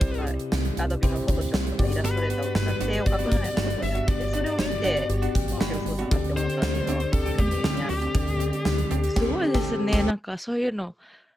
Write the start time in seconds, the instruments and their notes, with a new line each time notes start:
Already playing: tine electric piano C3 B4, lead electric guitar C5
0.00 analog synth bass C2, tine electric piano C4 E4 G4 D5, kick, closed hi-hat
0.14 closed hi-hat
0.27 closed hi-hat
0.39 closed hi-hat
0.52 analog synth bass C2, snare
0.65 closed hi-hat
0.77 analog synth bass C2, closed hi-hat
0.90 closed hi-hat
1.02 analog synth bass C2, tine electric piano C4 E4 G4 C5, kick, closed hi-hat
1.16 closed hi-hat
1.28 analog synth bass D2, kick, closed hi-hat
1.41 closed hi-hat
1.54 analog synth bass C2, snare
1.67 closed hi-hat
1.78 analog synth bass G1, tine electric piano G2 B3 F#4 G4 D5, kick, open hi-hat
1.92 closed hi-hat
2.04 clean electric guitar B3 D4 F#4, lead electric guitar B4, closed hi-hat
2.17 closed hi-hat
2.29 clean electric guitar B3 D4 F#4, closed hi-hat
2.42 clean electric guitar B3 D4 F#4, closed hi-hat
2.55 analog synth bass G1, lead electric guitar B4, snare
2.68 muted clean electric guitar stroke, closed hi-hat
2.80 analog synth bass G1, clean electric guitar B3 D4 F#4, closed hi-hat
2.93 clean electric guitar B3 D4 F#4, closed hi-hat
3.06 analog synth bass G1, tine electric piano B3 F#4 G4 D5, lead electric guitar D5, muted clean electric guitar stroke, kick, closed hi-hat
3.18 clean electric guitar B3 D4 F#4, closed hi-hat
3.31 analog synth bass G1, muted clean electric guitar stroke, kick, closed hi-hat
3.44 muted clean electric guitar stroke, closed hi-hat
3.56 analog synth bass G1, clean electric guitar B3 D4 F#4, snare
3.69 muted clean electric guitar stroke, closed hi-hat
3.82 analog synth bass G1, tine electric piano G2, lead electric guitar E5, muted clean electric guitar stroke, open hi-hat
3.95 clean electric guitar B3 D4 F#4, closed hi-hat
4.07 analog synth bass G1, tine electric piano B3 F#4 G4 D5, clean electric guitar B3 D4 F#4, lead electric guitar D5, kick, closed hi-hat
4.21 closed hi-hat
4.33 clean electric guitar B3 D4 F#4, lead electric guitar D5, closed hi-hat
4.46 clean electric guitar B3 D4 F#4, closed hi-hat
4.59 analog synth bass G1, lead electric guitar D5, snare
4.71 muted clean electric guitar stroke, closed hi-hat
4.84 analog synth bass G1, clean electric guitar B3 D4 F#4, closed hi-hat
4.97 clean electric guitar B3 D4 F#4, closed hi-hat
5.09 analog synth bass G1, tine electric piano B3 F#4 G4 D5, muted clean electric guitar stroke, closed hi-hat
5.22 clean electric guitar B3 D4 F#4, closed hi-hat
5.35 analog synth bass A1, tine electric piano G5, muted clean electric guitar stroke, kick, closed hi-hat
5.48 muted clean electric guitar stroke, closed hi-hat
5.60 analog synth bass G1, clean electric guitar B3 D4 F#4, tine electric piano B5, snare
5.73 muted clean electric guitar stroke, closed hi-hat
5.86 analog synth bass G1, muted clean electric guitar stroke, open hi-hat
5.99 clean electric guitar B3 D4 F#4, closed hi-hat
6.11 analog synth bass D2, tine electric piano D3 C4 G4 A4 D5, clean electric guitar C4 D4 G4, kick, closed hi-hat
6.24 closed hi-hat
6.37 clean electric guitar C4 D4 G4, lead electric guitar C5, closed hi-hat
6.49 clean electric guitar C4 D4 G4, closed hi-hat
6.62 analog synth bass D2, snare
6.75 muted clean electric guitar stroke, closed hi-hat
6.87 analog synth bass D2, clean electric guitar C4 D4 G4, closed hi-hat
7.00 clean electric guitar C4 D4 G4, closed hi-hat
7.13 analog synth bass D2, tine electric piano C4 G4 A4 D5, lead electric guitar A4, muted clean electric guitar stroke, kick, closed hi-hat
7.26 clean electric guitar C4 D4 G4, closed hi-hat
7.38 analog synth bass E2, lead electric guitar G4, muted clean electric guitar stroke, kick, closed hi-hat
7.51 muted clean electric guitar stroke, closed hi-hat
7.64 analog synth bass D2, clean electric guitar C4 D4 G4, snare
7.76 muted clean electric guitar stroke, closed hi-hat
7.89 analog synth bass D2, lead electric guitar G4, muted clean electric guitar stroke, open hi-hat
8.02 clean electric guitar C4 D4 G4, closed hi-hat
8.14 analog synth bass D2, tine electric piano D3 C4 G4 A4 D5, clean electric guitar C4 D4 G4, kick, closed hi-hat
8.27 closed hi-hat
8.40 clean electric guitar C4 D4 G4, closed hi-hat
8.53 clean electric guitar C4 D4 G4, closed hi-hat
8.65 analog synth bass D2, muted clean electric guitar stroke, snare
8.78 muted clean electric guitar stroke, closed hi-hat
8.91 analog synth bass D2, clean electric guitar C4 D4 G4, closed hi-hat
9.03 clean electric guitar C4 D4 G4, closed hi-hat
9.16 analog synth bass D2, tine electric piano C4 G4 A4, clean electric guitar C4 D4 G4, kick, snare, crash
9.54 analog synth bass D2, clean electric guitar C4 D4 G4, tine electric piano C4 G4 A4, kick, snare
9.92 analog synth bass D2, tine electric piano C4 G4 A4, clean electric guitar C4 D4 G4, kick, snare, crash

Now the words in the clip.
まあ、アドビのフォトショップとかイラストレーターを使って絵を描くみたいなことをやってて、それを見て面白そうだなって思ったっていうのはきっかけにあるかもしれないですね。すごいですね。なんかそういうの